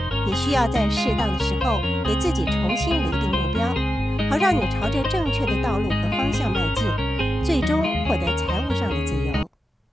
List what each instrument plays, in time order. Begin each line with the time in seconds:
Already playing: clean electric guitar D#4 C5
0.11 fingered electric bass G#1, clean electric guitar C#4 A#4
0.32 fingered electric bass F1, clean electric guitar C4 G#4
0.54 fingered electric bass C2
0.75 fingered electric bass C#2, clean electric guitar G#3 D#4
0.97 clean electric guitar G#3 F4
1.08 fingered electric bass C#2
1.18 fingered electric bass C#2, clean electric guitar C4 G#4
1.40 fingered electric bass C#2, clean electric guitar C#4 A#4
1.61 fingered electric bass C#2, clean electric guitar F4 C5
1.83 fingered electric bass F2, clean electric guitar C#4 A#4
2.05 fingered electric bass C#2, clean electric guitar C4 G#4
2.26 fingered electric bass C2
2.47 fingered electric bass C#2, clean electric guitar G#3 D#4
2.69 clean electric guitar G#3 F4
2.80 fingered electric bass C#2
2.91 fingered electric bass C#2, clean electric guitar C4 G#4
3.12 fingered electric bass C#2, clean electric guitar C#4 A#4
3.33 fingered electric bass C#2, clean electric guitar F4 C5
3.55 fingered electric bass F2, clean electric guitar C#4 A#4
3.76 fingered electric bass C#2, clean electric guitar C4 G#4
3.98 fingered electric bass G#1
4.19 clean electric guitar G#3 D#4
4.40 clean electric guitar G#3 F4
4.51 fingered electric bass G#1
4.61 fingered electric bass G#1, clean electric guitar C4 G#4
4.83 fingered electric bass G#1, clean electric guitar C#4 A#4
5.05 fingered electric bass G#1, clean electric guitar D#4 C5
5.26 fingered electric bass G#1, clean electric guitar C#4 A#4
5.47 fingered electric bass C2, clean electric guitar C4 G#4
5.69 fingered electric bass F#1
5.90 fingered electric bass G#1, clean electric guitar G#3 D#4
6.12 clean electric guitar G#3 F4
6.22 fingered electric bass G#1
6.33 fingered electric bass G#1, clean electric guitar C4 G#4
6.55 fingered electric bass G#1, clean electric guitar C#4 A#4
6.77 fingered electric bass G#1, clean electric guitar D#4 C5
6.98 fingered electric bass C2, clean electric guitar C#4 A#4
7.19 fingered electric bass G#1, clean electric guitar C4 G#4
7.41 fingered electric bass C#2
7.62 fingered electric bass D#2, clean electric guitar F#3 D#4
7.84 clean electric guitar G#3 F4
7.95 fingered electric bass D#2
8.05 fingered electric bass D#2, clean electric guitar C#4 G#4
8.26 fingered electric bass D#2, clean electric guitar C#4 A#4
8.48 fingered electric bass D#2, clean electric guitar D#4 C5
8.70 fingered electric bass F#2, clean electric guitar C#4 A#4
8.91 fingered electric bass D#2, clean electric guitar C#4 G#4
9.12 fingered electric bass C2
9.34 fingered electric bass C#2, clean electric guitar G#3 D#4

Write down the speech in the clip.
你需要在适当的时候给自己重新厘定目标，好让你朝着正确的道路和方向迈进，最终获得财务上的自由。